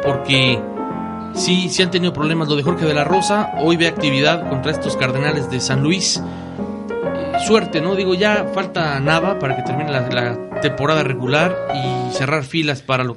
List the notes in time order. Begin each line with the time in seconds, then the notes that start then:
0.04 F1 F4 G#4 C#5
0.33 C5
0.47 G#3 A#3 C#4 A#4
0.77 C4 D#4 A4
0.90 F2 A3
1.35 F#3 A3 D#4 F4
1.78 A#1
2.21 G#3 A#3 C#4
2.66 F1 F2 G#4
2.83 C5
2.99 F5
3.09 G#3 A#3 C#4 G#5
3.42 F#5
3.53 F1 F5
3.84 G#4
3.96 G#3 A#3 C#4 C5
4.27 F5
4.41 F1 F2 D#5
4.73 C#5
4.84 G#3 A#3 C#4 C5
5.15 B4
5.28 F1 F2 A#4
5.71 G#3 A#3 C#4
6.15 F1 F2
6.58 G#3 A#3 C#4
6.90 A#4
7.03 F1 F2 C#5
7.34 F5
7.45 G#3 A#3 C#4
7.71 C5
7.75 C#5
7.89 F1
8.33 G#3 A#3 C#4 C#5
8.76 D#2
9.07 C#5
9.21 F#3 C#4 D#4 D#5
9.50 F#5
9.65 A#1 A#2
9.95 D#5
10.09 F#3 C#4 D#4
10.51 A#1
10.56 D#5
10.95 F#3 C#4 D#4
11.26 A#4
11.39 A#1 C#5
11.69 F#5
11.83 F#3 C#4 D#4
12.15 C#5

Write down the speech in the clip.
Porque sí, sí han tenido problemas. Lo de Jorge de la Rosa, hoy ve actividad contra estos Cardenales de San Luis. Eh, suerte, ¿no? Digo, ya falta nada para que termine la, temporada regular y cerrar filas para lo